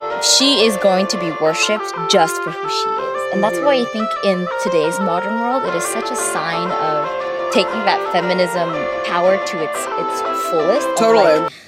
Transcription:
Already playing: A#3 D4 F4 G4 A4 C5 D5
0.09 G2 D3 A#3 D4 A#4
0.26 G2 D3 A#3 D4 A#4
0.40 G2 C5 D5
0.44 D3 A#3 D4 C5
0.60 A2 D3 A3 F4 D5
0.77 A2 D3 A3 F4
0.94 A2 D3 A3 F4
1.11 A2 D3 A3 F4
1.27 A2 D3 A3 F4
1.44 A2 D3 A3 F4 A4
1.61 F4
1.77 G4 A4
1.94 A4 C5
2.12 F4
2.47 G4
2.63 A4
2.97 C5
3.14 D5
3.63 D5 E5
3.99 E5
4.16 D5
4.33 C5
4.47 A#4 E5
4.51 A#4
4.67 C5
4.83 A#4
5.00 A4
5.17 A#4
5.35 A#4
5.51 A4
5.65 A2 D3 A3 F4 C5
5.70 F4
5.84 A2 D3 A3 F4 G4
6.01 A2 D3 A3 F4 A4
6.18 A2 D3 A3 F4
6.35 A2 D3 A3 F4 G4
6.52 A2 D3 A3 F4 A4
6.66 A2 D3 A4 C5
6.70 A3 F4
6.85 A2 D3 A3 F4
7.03 A2 D3 A3 F4 C5
7.20 A2 D3 A3 F4 D5
7.36 A2 D3 A3 F4 A#4
7.51 A2 A4 E5
7.55 D3 A3 F4
7.68 G2 F4 C5
7.72 D3 A#3 D4
7.88 G2 D3 A#3 D4 G4
8.05 G2 D3 A#3 D4 A4
8.18 A#4 C5
8.22 G2 D3 A#3 D4 A#4
8.39 G2 D3 A#3 D4
8.55 G2 D3 A#3 D4 C5
8.69 A2 D5 E5
8.74 D3 A3 F4 D5
8.89 A2 D3 A3 F4
9.07 A2 D3 A3 F4
9.24 A2 D3 A3 F4
9.40 A2 D3 A3 F4
9.57 A2 D3 A3 F4
9.75 A2 E3 C4 E4 G4
9.82 E3 C4 E4
9.87 C5
9.91 A4
10.00 E3 C4 E4
10.07 A2 E3 C4 E4
10.19 F5
10.25 A2 E3 C4 E4 E5
10.33 E3 C4 E4
10.43 E5
10.49 E3 C4 E4
10.58 A2 E3 C4 E4 D5
10.75 A2 E3 C4 E4 C5
10.83 E3 C4 E4
11.00 E3 C4 E4
11.09 A2 E3 C4 E4 A#4
11.26 A2 E3 C4 E4 A4
11.35 E3 C4 E4
11.45 D5

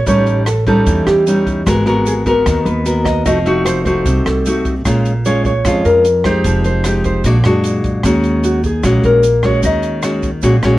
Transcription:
0.06 A1 A2 G3 C#4 D#4 C#5, kick, closed hi-hat, shaker
0.26 closed hi-hat, shaker
0.46 A4, cross-stick, closed hi-hat, shaker
0.67 G3 C#4 D#4 A4, kick, closed hi-hat, shaker
0.87 E2 E3, kick, closed hi-hat, shaker
1.07 E2 G4, cross-stick, closed hi-hat, shaker
1.27 G3 C#4 D#4, closed hi-hat, shaker
1.46 kick, closed hi-hat, shaker
1.66 G#1 G#3 B3 F#4 A#4, kick, cross-stick, closed hi-hat, shaker
1.86 B3 F#4 A#4, closed hi-hat, shaker
2.06 G#4, closed hi-hat, shaker
2.26 B3 F#4 A#4, kick, closed hi-hat, shaker
2.46 D#2 D#3, kick, cross-stick, closed hi-hat, shaker
2.65 D#2 B4, closed hi-hat, shaker
2.86 B3 F#4 A#4, closed hi-hat, shaker
3.04 D#5, kick, cross-stick, closed hi-hat, shaker
3.26 F1 F3 A3 D#4 F#4 D#5, kick, closed hi-hat, shaker
3.46 A3 D#4 F#4, closed hi-hat, shaker
3.65 C5, cross-stick, closed hi-hat, shaker
3.85 A3 D#4 F#4 C5, kick, closed hi-hat, shaker
4.05 C2 C3, kick, closed hi-hat, shaker
4.26 C2 A4, cross-stick, closed hi-hat, shaker
4.46 A3 D#4 F#4, closed hi-hat, shaker
4.65 kick, closed hi-hat, shaker
4.85 A#1 A#2 G#3 C#4 F4, kick, cross-stick, closed hi-hat, shaker
5.05 closed hi-hat, shaker
5.25 G#3 C#4 F4 C#5, closed hi-hat, shaker
5.45 C#5, kick, closed hi-hat, shaker
5.65 F2 G#3 C#4 F4, kick, cross-stick, closed hi-hat, shaker
5.85 F2 A#4, closed hi-hat, shaker
6.04 closed hi-hat, shaker
6.24 G#3 D#4 G4 C5, kick, cross-stick, closed hi-hat, shaker
6.44 F1 F3, kick, closed hi-hat, shaker
6.64 C5, closed hi-hat, shaker
6.84 G#3 D#4 G4, cross-stick, closed hi-hat, shaker
7.04 C5, kick, closed hi-hat, shaker
7.24 A#1 A#2 G#3 D4 F#4 D5, kick, closed hi-hat, shaker
7.43 F#2 G#3 D4 F#4, cross-stick, closed hi-hat, shaker
7.63 closed hi-hat, shaker
7.84 kick, closed hi-hat, shaker
8.03 D#2 D#3 G#3 C#4 F#4, kick, cross-stick, closed hi-hat, shaker
8.24 closed hi-hat, shaker
8.44 F#4, closed hi-hat, shaker
8.64 G#4, kick, closed hi-hat, shaker
8.83 A#1 A#2 G#3 C#4 F#4, kick, cross-stick, closed hi-hat, shaker
9.03 A#1 A#4, closed hi-hat, shaker
9.23 closed hi-hat, shaker
9.43 G#3 C#4 F#4 C#5, kick, cross-stick, closed hi-hat, shaker
9.63 D#2 D#3 D#5, kick, closed hi-hat, shaker
9.83 closed hi-hat, shaker
10.03 G#3 C#4 F#4, cross-stick, closed hi-hat, shaker
10.23 kick, closed hi-hat, shaker
10.43 A#1 A#2 G#3 C#4 F#4, kick, closed hi-hat, shaker
10.63 A#1 G#3 C#4 F#4, cross-stick, closed hi-hat, shaker

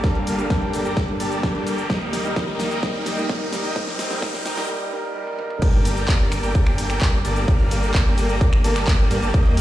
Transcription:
Already playing: G3 A#3, riser
0.03 G1 G3 A#3 D4 A#4 A5, kick, snare, closed hi-hat, shaker
0.15 closed hi-hat
0.27 open hi-hat, shaker
0.38 G3 A#3 D4 A4, closed hi-hat, shaker
0.50 G1 G4 A4 A#4 G5, kick, snare, closed hi-hat, shaker
0.62 closed hi-hat
0.73 G3 A#3 D4 A4, open hi-hat, shaker
0.85 G1 G4 A4 A#4 D5 A#5, closed hi-hat, shaker
0.97 kick, snare, closed hi-hat, shaker
1.08 G3 A#3 D4 A4, closed hi-hat
1.20 G1 G4 A4 A#4 D5 A5, open hi-hat, shaker
1.32 closed hi-hat, shaker
1.43 G2 G4 A4 A#4 D5 G5, kick, snare, closed hi-hat, shaker
1.54 G3 A#3 D4 A4, closed hi-hat
1.67 G1 G4 A4 A#4 D5 G5, open hi-hat, shaker
1.78 closed hi-hat, shaker
1.89 D#2 D#3 G3 A#3 D#4 G4 A#4 D#5, kick, snare, closed hi-hat, shaker
2.02 closed hi-hat
2.13 snare, open hi-hat, shaker
2.24 G3 A#3 D#4 A#4, closed hi-hat, shaker
2.36 D#2 D#4 A#4 D#5 A#5, kick, snare, closed hi-hat, shaker
2.48 closed hi-hat
2.59 G3 A#3 D#4 A#4, snare, open hi-hat, shaker
2.71 D#2 D#4 G4 A#4 D#5 G5, closed hi-hat, shaker
2.82 D#2 G3 A#3 D#4 G4 A#4 D#5 G5, kick, snare, closed hi-hat, shaker
2.94 closed hi-hat
3.06 snare, open hi-hat, shaker
3.17 G3 A#3 D#4 A#4, closed hi-hat, shaker
3.29 D#2 D#4 G4 A#4 D#5, kick, snare, closed hi-hat, shaker
3.41 closed hi-hat
3.52 G3 A#3 D#4 A#4, snare, open hi-hat, shaker
3.64 D#2 D#4 G4 A#4 D#5 G5, closed hi-hat, shaker
3.75 C2 G3 A#3 C4 D#4 G4 A#4 D#5 G5, kick, snare, closed hi-hat, shaker
3.88 snare, closed hi-hat
3.99 snare, open hi-hat, shaker
4.10 G3 A#3 D#4 A#4, snare, closed hi-hat, shaker
4.22 C2 G3 A#3 D#4 G4 A#4 D#5 G5, kick, snare, closed hi-hat, shaker
4.34 snare, closed hi-hat
4.46 snare, open hi-hat, shaker
4.57 G3 A#3 D#4 A#4, snare, closed hi-hat, shaker
4.68 G3 A#3 D#4 A#4, swell
4.91 G3 A#3 D#4 A#4
5.15 G3 A#3 D#4 A#4
5.27 high tom
5.38 G3 A#3 D#4 A#4, mid tom
5.50 mid tom
5.62 G1 G3 A#3 G4 A4 A#4 D5 G5, kick, closed hi-hat, crash, ride, shaker
5.74 closed hi-hat
5.85 open hi-hat, ride, shaker
5.97 closed hi-hat, shaker
6.08 G1 G4 A4 A#4 D5 A5, kick, clap, closed hi-hat, ride, shaker
6.20 closed hi-hat
6.32 finger snap, open hi-hat, ride, shaker
6.43 G1 G4 A4 A#4 D5 G5, closed hi-hat, shaker
6.55 kick, closed hi-hat, ride, shaker
6.67 finger snap, closed hi-hat
6.78 open hi-hat, ride, shaker
6.90 finger snap, closed hi-hat, shaker
7.01 G1 G4 A4 D5 G5, kick, clap, closed hi-hat, ride, shaker
7.13 closed hi-hat
7.25 G1 G4 A4 A#4 D5 A5, open hi-hat, ride, shaker
7.36 closed hi-hat, shaker
7.48 G1 G4 A#4 D5 F5, kick, closed hi-hat, ride, shaker
7.60 closed hi-hat
7.71 open hi-hat, ride, shaker
7.83 closed hi-hat, shaker
7.94 G1 A#4, kick, clap, closed hi-hat, ride, shaker
8.06 closed hi-hat
8.18 open hi-hat, ride, shaker
8.29 G1 G4 A4 A#4 D5 A#5, closed hi-hat, shaker
8.41 kick, closed hi-hat, ride, shaker
8.53 finger snap, closed hi-hat
8.64 G1 G4 A4 A#4 D5 A5, open hi-hat, ride, shaker
8.76 finger snap, clap, closed hi-hat, shaker
8.88 kick, clap, closed hi-hat, ride, shaker
8.99 G1 G4 A4 A#4 D5 G5, closed hi-hat
9.11 G2 G4 A4 A#4 D5 F5, open hi-hat, ride, shaker
9.22 G1 G4 A4 A#4 D5 A5, closed hi-hat, shaker
9.34 D#2 D#3 D#4 G4 A#4 D#5 G5, kick, closed hi-hat, ride, shaker
9.46 closed hi-hat

